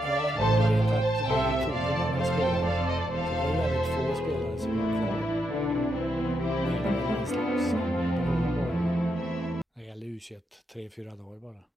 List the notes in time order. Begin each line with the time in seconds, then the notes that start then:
Already playing: D5 F5
0.17 E5
0.29 F5
0.38 A1 A2 A4 C5 A5
0.60 F5
0.83 C5 G5
1.04 A5
1.27 C2 C3 A4 C5 E5 G5
1.48 E5
1.71 F1 F2 A4 C5 D5 F5
1.95 A5
2.17 A4 C5 F5
2.41 G5
2.53 A5
2.63 A4 C5 D5 F5
2.89 D#5
3.00 D5
3.11 E1 E2 A4 C5 F5
3.62 A4 C5 E5
4.10 G#4 B4
4.57 A1 A3 C4 E4 C5
4.81 D4
5.04 G3 B4
5.16 F3
5.26 E3
5.49 B1 D3 D4
5.72 C3
5.95 C2 E3 C4 E4
6.18 B3
6.39 C4 E4 G4 C5
6.62 F3 D4
6.84 G3 C4 E4 G4 C5
7.07 A3
7.28 F2 B3 C4 D4 F4 A4
7.73 A3 C4 F4 A4
7.86 G3
7.97 F3
8.20 B1 E3 B3 F4 A4
8.44 D3
8.56 F3
8.67 E2 F3 A3 C4 E4 A4
9.15 E3 C4 E4 E5